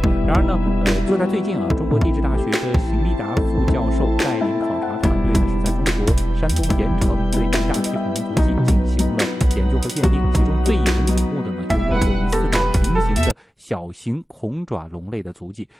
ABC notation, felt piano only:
X:1
M:4/4
L:1/16
Q:1/4=144
K:Em
V:1 name="Felt piano"
z16 | z16 | z6 A2 c2 e2 e2 f2 | z16 |
z6 B2 e3 ^d e4 | z16 | z16 | z16 |]
V:2 name="Felt piano"
[G,B,E]3 [G,B,^D]3 [G,B,E]3 z [G,B,F]4- [G,B,F] z | [A,CE]3 [A,CE]3 [A,CG]6- [A,CG] z3 | [A,CE]3 [A,CE]3 [A,CE]3 z [A,CE]4- [A,CE] z | [G,B,E]3 [G,B,E]3 [G,B,E]6- [G,B,E] z3 |
[G,B,E]3 [G,B,E]3 [G,B,E]3 z [G,B,E]4- [G,B,E] z | [F,B,^D]3 [F,B,D]3 [F,B,D]6- [F,B,D] z3 | [F,B,F]3 [F,B,^D]3 [F,B,F]3 z [F,B,D]4- [F,B,D] z | [G,B,E]3 [G,B,E]3 [G,B,G]6- [G,B,G] z3 |]